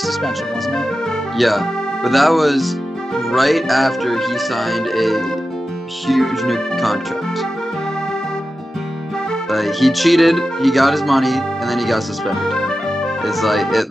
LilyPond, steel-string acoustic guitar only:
\new Staff \with { instrumentName = "Steel-string acoustic guitar" } { \time 9/8 \key g \minor \tempo 4. = 117 <g, d g bes d' bes'>4 <g bes d' bes'>8 <g, d g bes d' bes'>4 <g bes d' bes'>8 <g, d g bes d' bes'>4 <g bes d' bes'>8 | <f a c' f' g'>4 <a c' f' g'>8 <f a c' f' g'>4 <c' f' g'>8 <f a c' f' g'>4 <a c' f' g'>8 | <c g c' ees' g'>4 <g c' ees' g'>8 <c g c' ees' g'>4 <c' ees' g'>8 <c g c' ees' g'>4 <g c' ees' g'>8 | <f c' f' a'>4 <f c' f' a'>8 <f c' f' a'>4 <c' f' a'>8 <f c' f' a'>4 <f c' f' a'>8 |
<f a c' f' g'>4 <a c' f' g'>8 <f a c' f' g'>4 <c' f' g'>8 <f a c' f' g'>4 <a c' f' g'>8 | <ees g bes ees' g'>4 <g bes ees' g'>8 <ees g bes ees' g'>4 <bes ees' g'>8 <ees g bes ees' g'>4 <g bes ees' g'>8 | <f c' f' a'>4 <f c' f' a'>8 <f c' f' a'>4 <c' f' a'>8 <f c' f' a'>4 <f c' f' a'>8 | <g, d g bes d' g'>4 <g bes d' g'>8 <g, d g bes d' g'>4 <g bes d' g'>8 <g, d g bes d' g'>4 <g bes d' g'>8 |
<g, d g bes d' g'>4 <g bes d' g'>8 <g, d g bes d' g'>4 <g bes d' g'>8 <g, d g bes d' g'>4 <g bes d' g'>8 | }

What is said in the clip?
suspension, wasn't it? Yeah, but that was right after he signed a huge new contract. Like he cheated, he got his money, and then he got suspended. It's like it